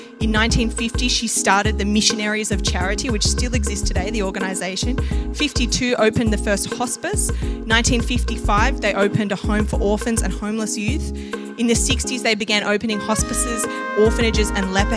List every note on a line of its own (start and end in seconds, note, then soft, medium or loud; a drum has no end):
0.21 0.40 A#3 medium
0.21 0.41 C4 medium
0.21 0.41 D#4 medium
0.21 0.41 G#4 medium
0.21 kick medium
0.21 shaker medium
0.37 0.46 C2 medium
0.37 cross-stick loud
0.37 shaker medium
0.50 0.83 A#1 loud
0.50 0.69 A#3 medium
0.50 0.69 C4 medium
0.50 0.70 D#4 medium
0.50 0.70 G#4 loud
0.50 kick medium
0.50 shaker medium
0.78 cross-stick loud
0.78 shaker medium
0.94 1.16 G#1 medium
0.94 1.12 A#3 medium
0.94 1.12 C4 medium
0.94 1.12 D#4 medium
0.94 1.12 G#4 medium
0.94 cross-stick medium
0.94 shaker medium
1.08 shaker medium
1.36 1.56 A#3 medium
1.36 1.56 C4 medium
1.36 1.56 D#4 medium
1.36 1.56 G#4 medium
1.36 shaker soft
1.52 shaker medium
1.65 1.99 C#2 loud
1.65 2.06 G#3 medium
1.65 2.06 C#4 medium
1.65 2.06 F4 medium
1.65 2.06 G#4 loud
1.65 shaker medium
1.94 shaker medium
2.09 2.27 G#3 medium
2.09 2.27 C#4 medium
2.09 2.27 F4 medium
2.09 2.28 G#4 medium
2.09 cross-stick loud
2.09 shaker medium
2.22 shaker medium
2.51 2.71 G#3 medium
2.51 2.71 C#4 medium
2.51 2.71 F4 medium
2.51 2.71 G#4 medium
2.51 kick medium
2.51 shaker medium
2.67 2.82 C#2 loud
2.67 cross-stick loud
2.67 shaker medium
2.80 3.14 A#1 loud
2.80 3.00 G#3 medium
2.80 3.00 C#4 medium
2.80 3.00 F4 medium
2.80 3.00 G#4 loud
2.80 kick medium
2.80 shaker medium
3.09 kick loud
3.09 cross-stick loud
3.09 shaker medium
3.25 3.47 C2 medium
3.25 3.43 G#3 medium
3.25 3.43 C#4 medium
3.25 3.43 F4 medium
3.25 3.43 G#4 medium
3.25 shaker medium
3.38 kick medium
3.38 cross-stick medium
3.38 shaker medium
3.54 3.76 C#2 medium
3.67 3.86 G#3 medium
3.67 3.87 C#4 medium
3.67 3.87 F4 medium
3.67 3.87 G#4 medium
3.67 cross-stick medium
3.67 shaker soft
3.82 3.93 D#1 medium
3.82 shaker medium
3.96 4.29 G#1 loud
3.96 4.37 A#3 medium
3.96 4.37 C4 medium
3.96 4.37 D#4 medium
3.96 4.37 G#4 loud
3.96 kick loud
3.96 shaker medium
4.25 shaker medium
4.40 4.58 A#3 medium
4.40 4.58 C4 medium
4.40 4.58 D#4 medium
4.40 4.59 G#4 medium
4.40 cross-stick loud
4.40 shaker medium
4.53 shaker medium
4.82 5.02 A#3 medium
4.82 5.02 C4 medium
4.82 5.02 D#4 medium
4.82 5.02 G#4 medium
4.82 kick medium
4.82 shaker medium
4.98 5.08 C2 medium
4.98 cross-stick loud
4.98 shaker medium
5.11 5.45 A#1 medium
5.11 5.31 A#3 medium
5.11 5.31 C4 medium
5.11 5.31 D#4 medium
5.11 5.31 G#4 loud
5.11 kick medium
5.11 shaker medium
5.40 cross-stick loud
5.40 shaker medium
5.56 5.78 G#1 medium
5.56 5.74 A#3 medium
5.56 5.74 C4 medium
5.56 5.74 D#4 medium
5.56 5.74 G#4 medium
5.56 cross-stick medium
5.56 shaker medium
5.69 shaker medium
5.98 6.18 A#3 medium
5.98 6.18 C4 medium
5.98 6.18 D#4 medium
5.98 6.18 G#4 medium
5.98 shaker soft
6.13 shaker medium
6.27 6.60 A#1 loud
6.27 6.68 A#3 medium
6.27 6.68 C#4 medium
6.27 6.68 F4 medium
6.27 6.68 G#4 loud
6.27 shaker medium
6.55 shaker medium
6.71 6.89 A#3 medium
6.71 6.89 C#4 medium
6.71 6.89 F4 medium
6.71 6.89 G#4 medium
6.71 cross-stick loud
6.71 shaker medium
6.84 shaker medium
7.13 7.33 A#3 medium
7.13 7.33 C#4 medium
7.13 7.33 F4 medium
7.13 7.33 G#4 medium
7.13 kick medium
7.13 shaker medium
7.29 7.44 A#1 medium
7.29 cross-stick loud
7.29 shaker medium
7.42 7.76 F1 loud
7.42 7.62 A#3 loud
7.42 7.62 C#4 medium
7.42 7.62 F4 medium
7.42 7.62 G#4 loud
7.42 kick medium
7.42 shaker medium
7.71 kick medium
7.71 cross-stick loud
7.71 shaker medium
7.86 8.08 G#1 medium
7.86 8.04 A#3 medium
7.86 8.04 C#4 medium
7.86 8.04 F4 medium
7.86 8.05 G#4 medium
7.86 shaker medium
8.00 kick medium
8.00 cross-stick medium
8.00 shaker medium
8.16 8.37 A#1 medium
8.28 8.48 A#3 medium
8.28 8.48 C#4 medium
8.28 8.48 F4 medium
8.28 8.48 G#4 medium
8.28 cross-stick medium
8.28 shaker soft
8.44 8.59 D#1 medium
8.44 shaker medium
8.57 8.91 G#1 loud
8.57 8.98 A#3 loud
8.57 8.98 C4 medium
8.57 8.98 D#4 medium
8.57 8.99 G#4 loud
8.57 kick loud
8.57 shaker medium
8.86 shaker medium
9.01 9.20 A#3 medium
9.01 9.20 C4 medium
9.01 9.20 D#4 medium
9.01 9.20 G#4 medium
9.01 cross-stick loud
9.01 shaker medium
9.14 shaker medium
9.43 9.63 A#3 medium
9.43 9.64 C4 medium
9.43 9.64 D#4 medium
9.43 9.64 G#4 medium
9.43 kick medium
9.43 shaker medium
9.60 9.70 C2 medium
9.60 cross-stick loud
9.60 shaker medium
9.72 10.06 A#1 loud
9.72 9.92 A#3 medium
9.72 9.92 C4 medium
9.72 9.93 D#4 medium
9.72 9.93 G#4 loud
9.72 kick medium
9.72 shaker medium
10.01 cross-stick loud
10.01 shaker medium
10.17 10.39 G#1 medium
10.17 10.35 A#3 medium
10.17 10.35 C4 medium
10.17 10.35 D#4 medium
10.17 10.35 G#4 medium
10.17 cross-stick medium
10.17 shaker medium
10.31 shaker medium
10.59 10.79 A#3 medium
10.59 10.79 C4 medium
10.59 10.79 D#4 medium
10.59 10.79 G#4 medium
10.59 shaker soft
10.75 shaker medium
10.88 11.22 C#2 loud
10.88 11.29 G#3 medium
10.88 11.29 C#4 medium
10.88 11.29 F4 medium
10.88 11.30 G#4 loud
10.88 shaker medium
11.17 shaker medium
11.32 11.51 G#3 medium
11.32 11.51 C#4 medium
11.32 11.51 F4 medium
11.32 11.51 G#4 medium
11.32 cross-stick loud
11.32 shaker medium
11.45 shaker medium
11.75 11.94 G#3 medium
11.75 11.95 C#4 medium
11.75 11.95 F4 medium
11.75 11.95 G#4 medium
11.75 kick medium
11.75 shaker medium
11.90 12.00 C#2 loud
11.90 cross-stick loud
11.90 shaker medium
12.04 12.23 G#3 medium
12.04 12.23 C#4 medium
12.04 12.23 F4 medium
12.04 12.24 G#4 loud
12.48 12.66 G#3 medium
12.48 12.66 C#4 medium
12.48 12.66 F4 medium
12.48 12.66 G#4 medium
12.90 13.10 G#3 medium
12.90 13.10 C#4 medium
12.90 13.10 F4 medium
12.90 13.10 G#4 medium
12.90 13.09 C5 medium
13.08 13.22 C#5 loud
13.19 13.52 G#1 loud
13.19 14.95 G#3 medium
13.19 13.60 A#3 medium
13.19 14.95 A#3 medium
13.19 13.60 C4 medium
13.19 14.95 C4 medium
13.19 13.60 D#4 medium
13.19 13.60 G#4 loud
13.19 13.67 D#5 loud
13.19 kick loud
13.19 crash loud
13.19 shaker medium
13.47 shaker medium
13.62 13.81 A#3 medium
13.62 13.81 C4 medium
13.62 13.81 D#4 medium
13.62 13.81 G#4 medium
13.62 14.08 C5 loud
13.62 cross-stick loud
13.62 shaker medium
13.76 shaker medium
14.05 14.25 A#3 medium
14.05 14.25 C4 medium
14.05 14.25 D#4 medium
14.05 14.25 G#4 medium
14.05 14.35 A#4 loud
14.05 kick medium
14.05 shaker medium
14.21 14.31 C2 loud
14.21 cross-stick loud
14.21 shaker medium
14.34 14.68 A#1 medium
14.34 14.54 A#3 loud
14.34 14.54 C4 medium
14.34 14.54 D#4 medium
14.34 14.54 G#4 loud
14.34 14.77 A#4 loud
14.34 kick medium
14.34 shaker medium
14.63 cross-stick loud
14.63 shaker medium
14.79 14.95 G#1 loud
14.79 14.95 A#3 medium
14.79 14.95 C4 medium
14.79 14.95 D#4 medium
14.79 14.95 G#4 medium
14.79 14.95 C5 loud
14.79 cross-stick medium
14.79 shaker medium
14.92 shaker medium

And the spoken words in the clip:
In 1950, she started the Missionaries of Charity, which still exists today, the organization. 52 opened the first hospice. 1955, they opened a home for orphans and homeless youth. In the 60s, they began opening hospices, orphanages, and leper